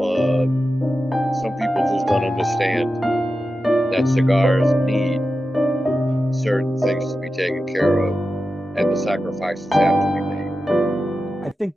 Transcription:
0.00 0.13 G#2 medium
0.00 0.18 G#3 soft
0.00 0.18 C4 soft
0.00 0.18 D#4 soft
0.00 0.18 D#5 medium
0.00 0.18 F5 medium
0.00 0.18 G#5 medium
0.15 2.06 C3 medium
0.15 1.16 D5 medium
0.81 1.12 C4 soft
0.81 1.12 D4 soft
0.81 1.12 D#4 soft
1.12 1.76 C4 soft
1.12 1.76 D4 soft
1.12 1.76 D#4 soft
1.12 1.62 G5 medium
1.61 1.76 F5 medium
1.76 2.09 C4 soft
1.76 2.09 D4 soft
1.76 2.09 D#4 soft
1.76 2.07 G5 medium
2.08 3.94 A#2 medium
2.08 2.38 G#5 medium
2.40 2.99 G5 medium
2.72 3.02 A#3 soft
2.72 3.03 D#4 soft
2.72 3.03 F4 soft
3.02 3.64 A#3 soft
3.02 3.64 D#4 soft
3.02 3.64 F4 soft
3.02 3.61 F5 medium
3.65 3.96 A#3 soft
3.65 3.97 D#4 soft
3.65 3.97 F4 medium
3.65 4.46 D5 medium
3.97 5.83 C3 medium
4.44 4.61 C5 medium
4.60 4.90 C4 soft
4.60 4.91 D4 soft
4.60 4.91 D#4 soft
4.60 5.53 D5 medium
4.92 5.53 C4 soft
4.92 5.54 D4 soft
4.92 5.54 D#4 soft
5.55 5.86 C4 soft
5.55 5.86 D4 soft
5.55 5.87 D#4 soft
5.55 5.84 D5 medium
5.85 7.78 C3 medium
5.85 6.80 D#5 medium
6.51 6.81 C4 soft
6.51 6.82 D#4 soft
6.51 6.82 G4 soft
6.82 7.47 C4 soft
6.82 7.47 D#4 soft
6.82 7.47 G4 soft
6.82 7.78 C5 soft
6.82 7.84 D#5 medium
7.48 7.80 C4 soft
7.48 7.81 D#4 soft
7.48 7.80 G4 soft
7.80 9.70 G1 medium
7.80 9.70 G2 medium
7.80 8.75 F4 medium
7.80 8.75 B4 medium
7.80 8.75 D5 medium
8.77 10.66 F3 soft
8.77 10.66 G3 soft
8.77 10.66 B3 soft
8.77 9.71 F4 medium
8.77 9.71 B4 soft
8.77 9.73 D5 medium
9.72 11.51 G1 medium
9.72 11.51 G2 medium
9.72 10.66 B4 medium
9.72 10.66 D5 medium
9.72 10.64 G5 loud
10.67 11.51 F3 soft
10.67 11.51 G3 soft
10.67 11.51 B3 soft
10.67 11.51 F4 medium
10.67 11.51 B4 medium
10.67 11.51 D5 medium

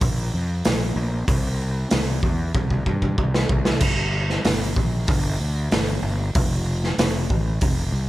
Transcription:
0.01 0.29 A#1 loud
0.01 kick loud
0.01 open hi-hat medium
0.34 0.61 F2 medium
0.65 0.93 A#1 medium
0.65 snare loud
0.65 open hi-hat medium
0.96 1.24 A#1 loud
1.28 1.83 C2 loud
1.28 kick loud
1.28 open hi-hat medium
1.91 2.19 C2 medium
1.91 snare loud
1.91 open hi-hat medium
2.23 2.51 E2 medium
2.23 kick medium
2.55 2.82 C2 medium
2.55 kick loud
2.70 kick medium
2.86 3.14 G2 medium
2.86 kick medium
3.02 kick medium
3.18 3.46 C2 medium
3.18 kick medium
3.34 snare medium
3.49 3.82 C2 loud
3.49 kick loud
3.65 snare loud
3.80 4.36 G1 loud
3.80 kick loud
3.80 crash loud
4.29 snare soft
4.45 4.72 G1 medium
4.45 snare loud
4.45 open hi-hat medium
4.76 5.04 A#1 medium
4.76 kick medium
5.07 5.36 G1 loud
5.07 kick loud
5.07 open hi-hat medium
5.40 5.68 D2 medium
5.71 5.99 G1 medium
5.71 snare loud
5.71 open hi-hat medium
6.02 6.30 G1 loud
6.35 6.91 F1 loud
6.35 kick loud
6.35 open hi-hat medium
6.84 snare soft
6.98 7.26 F1 medium
6.98 snare loud
6.98 open hi-hat medium
7.30 7.58 A1 medium
7.30 kick medium
7.61 7.89 F1 medium
7.61 kick loud
7.61 open hi-hat medium
7.92 8.09 C2 medium

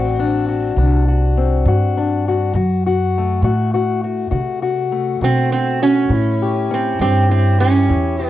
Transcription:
0.00 0.73 A1 medium
0.00 0.41 F#3 medium
0.00 0.71 C4 medium
0.00 1.36 C4 medium
0.00 0.19 D4 medium
0.00 0.48 F#4 medium
0.19 0.78 D4 medium
0.48 1.06 F#4 medium
0.76 1.62 C2 medium
0.76 1.30 D3 medium
0.76 1.96 D4 medium
1.08 1.66 F#4 medium
1.37 2.51 C4 medium
1.65 2.51 G2 medium
1.65 2.19 F#3 medium
1.65 2.26 F#4 medium
1.97 2.52 D4 medium
2.28 2.55 F#4 medium
2.54 3.40 F#2 medium
2.54 3.08 D3 medium
2.54 2.85 F#4 medium
2.87 3.43 F#4 medium
3.18 4.91 A3 medium
3.42 4.29 A2 medium
3.42 3.97 F#3 medium
3.42 3.73 F#4 medium
3.74 4.03 F#4 medium
4.04 4.30 F#4 medium
4.31 5.19 C3 medium
4.31 4.85 D3 medium
4.31 4.61 F#4 medium
4.62 5.21 F#4 medium
4.92 6.70 A3 medium
5.21 6.08 B2 medium
5.21 5.75 F#3 medium
5.21 5.51 C4 medium
5.21 5.52 F#4 medium
5.52 5.82 C4 medium
5.52 5.81 F#4 medium
5.82 6.73 C#4 medium
5.82 6.11 F#4 medium
6.10 6.97 A2 medium
6.10 6.64 A2 medium
6.10 7.28 E4 medium
6.42 7.01 G4 medium
6.71 7.00 C4 medium
6.71 8.29 C#4 medium
6.99 7.86 G2 medium
6.99 7.54 E3 medium
6.99 7.30 C4 medium
6.99 7.60 G4 medium
7.29 7.60 C4 medium
7.29 7.89 E4 medium
7.60 8.26 C#4 medium
7.60 8.18 G4 medium
7.89 8.29 E2 medium
7.89 8.29 A2 medium
7.89 8.29 E4 medium
8.19 8.29 G4 medium
8.26 8.29 B3 medium

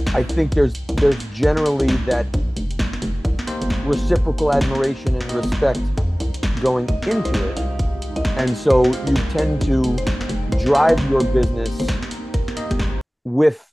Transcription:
0.00 0.26 C2 medium
0.00 3.25 G#3 medium
0.00 13.01 D#4 medium
0.00 0.20 F5 medium
0.00 4.14 G5 medium
0.07 kick loud
0.07 snare loud
0.29 0.84 C2 medium
0.29 open hi-hat medium
0.52 kick loud
0.52 closed hi-hat medium
0.75 open hi-hat loud
0.89 0.96 C2 medium
0.89 closed hi-hat medium
0.98 kick loud
0.98 snare loud
0.98 closed hi-hat medium
1.12 snare medium
1.12 closed hi-hat soft
1.20 open hi-hat medium
1.43 kick loud
1.43 closed hi-hat medium
1.57 snare medium
1.66 open hi-hat loud
1.80 2.08 C2 medium
1.80 closed hi-hat medium
1.88 kick loud
1.88 snare loud
2.11 2.30 C2 medium
2.11 open hi-hat loud
2.34 2.53 A#1 loud
2.34 kick loud
2.34 closed hi-hat medium
2.57 2.99 F1 medium
2.57 open hi-hat loud
2.71 closed hi-hat medium
2.79 kick loud
2.79 snare loud
2.79 closed hi-hat medium
2.93 snare medium
2.93 closed hi-hat soft
3.02 3.21 F1 medium
3.02 open hi-hat medium
3.25 3.36 C2 loud
3.25 kick loud
3.25 closed hi-hat medium
3.32 7.52 C5 medium
3.39 snare medium
3.47 5.27 A#3 medium
3.47 5.27 D#4 medium
3.47 5.27 G4 medium
3.47 5.27 C5 medium
3.47 open hi-hat loud
3.61 3.90 G1 medium
3.61 closed hi-hat medium
3.70 kick loud
3.70 snare loud
3.83 7.67 A#5 medium
3.93 4.47 G1 medium
3.93 open hi-hat medium
4.16 kick loud
4.16 closed hi-hat medium
4.38 open hi-hat loud
4.52 4.59 G1 medium
4.52 closed hi-hat medium
4.61 kick loud
4.61 snare loud
4.61 closed hi-hat medium
4.75 snare medium
4.75 closed hi-hat soft
4.84 open hi-hat medium
5.07 kick loud
5.07 closed hi-hat medium
5.21 snare medium
5.29 5.43 A#3 medium
5.29 5.43 D#4 medium
5.29 5.43 G4 medium
5.29 5.43 D#5 medium
5.29 open hi-hat loud
5.43 5.72 G1 medium
5.43 closed hi-hat medium
5.52 kick loud
5.52 snare loud
5.75 5.94 G1 medium
5.75 open hi-hat medium
5.98 6.16 F2 medium
5.98 kick loud
5.98 closed hi-hat medium
6.20 6.31 C2 medium
6.20 open hi-hat medium
6.34 closed hi-hat medium
6.43 6.54 G1 medium
6.43 kick loud
6.43 snare loud
6.43 closed hi-hat medium
6.57 snare medium
6.57 closed hi-hat soft
6.66 open hi-hat medium
6.88 6.99 F1 medium
6.88 10.48 G#3 medium
6.88 13.01 C4 medium
6.88 13.01 D#4 medium
6.88 8.68 G4 medium
6.88 7.11 D#5 medium
6.88 kick loud
6.88 closed hi-hat medium
6.98 10.52 G#3 medium
7.02 snare medium
7.11 8.91 G#3 medium
7.11 8.91 F4 medium
7.11 8.91 G4 medium
7.11 8.91 D#5 medium
7.11 open hi-hat loud
7.25 7.53 C2 medium
7.25 7.48 C5 medium
7.25 closed hi-hat medium
7.34 12.00 G5 medium
7.34 kick loud
7.34 snare loud
7.57 8.11 C2 medium
7.57 7.79 F5 medium
7.57 open hi-hat medium
7.79 kick loud
7.79 closed hi-hat medium
8.02 open hi-hat medium
8.16 8.23 C2 medium
8.16 8.39 D#5 loud
8.16 closed hi-hat medium
8.25 kick loud
8.25 snare loud
8.25 closed hi-hat medium
8.39 snare medium
8.39 closed hi-hat soft
8.47 open hi-hat medium
8.70 10.50 G#4 medium
8.70 8.93 C5 medium
8.70 kick loud
8.70 closed hi-hat medium
8.84 snare medium
8.93 9.07 G#3 medium
8.93 9.07 F4 medium
8.93 9.07 G4 medium
8.93 9.07 F5 medium
8.93 open hi-hat loud
9.07 9.35 C2 medium
9.07 9.30 A#4 medium
9.07 closed hi-hat medium
9.16 kick loud
9.16 snare loud
9.38 9.57 C2 medium
9.38 9.61 C5 medium
9.38 open hi-hat medium
9.61 9.80 A#1 loud
9.61 kick loud
9.61 closed hi-hat medium
9.84 10.26 F1 medium
9.84 open hi-hat loud
9.98 10.21 C5 loud
9.98 closed hi-hat medium
10.07 kick loud
10.07 snare loud
10.07 closed hi-hat medium
10.21 snare medium
10.21 closed hi-hat soft
10.29 10.48 F1 medium
10.29 open hi-hat medium
10.52 10.63 C2 loud
10.52 13.01 A#3 medium
10.52 13.01 G4 medium
10.52 10.75 C5 loud
10.52 kick loud
10.52 closed hi-hat medium
10.65 13.01 A#5 medium
10.65 snare medium
10.75 12.55 A#3 medium
10.75 12.54 D#4 medium
10.75 12.55 G4 medium
10.75 12.55 C5 loud
10.75 open hi-hat loud
10.79 13.01 C5 medium
10.89 11.17 G1 medium
10.89 11.12 A#4 medium
10.89 closed hi-hat medium
10.98 kick loud
10.98 snare loud
11.20 11.74 G1 medium
11.20 11.43 C5 medium
11.20 open hi-hat loud
11.43 kick loud
11.43 closed hi-hat medium
11.66 open hi-hat loud
11.80 11.86 G1 medium
11.80 12.03 C5 medium
11.80 closed hi-hat medium
11.88 kick loud
11.88 snare loud
11.88 closed hi-hat medium
12.02 snare medium
12.02 closed hi-hat soft
12.11 open hi-hat medium
12.34 12.57 A#4 medium
12.34 kick loud
12.34 closed hi-hat medium
12.48 snare medium
12.48 closed hi-hat soft
12.57 12.70 A#3 medium
12.57 12.70 D#4 medium
12.57 12.70 G4 medium
12.57 12.70 D#5 medium
12.57 open hi-hat loud
12.71 12.99 G1 medium
12.71 12.94 G4 loud
12.71 kick medium
12.71 snare soft
12.71 closed hi-hat medium
12.79 kick loud
12.79 snare loud

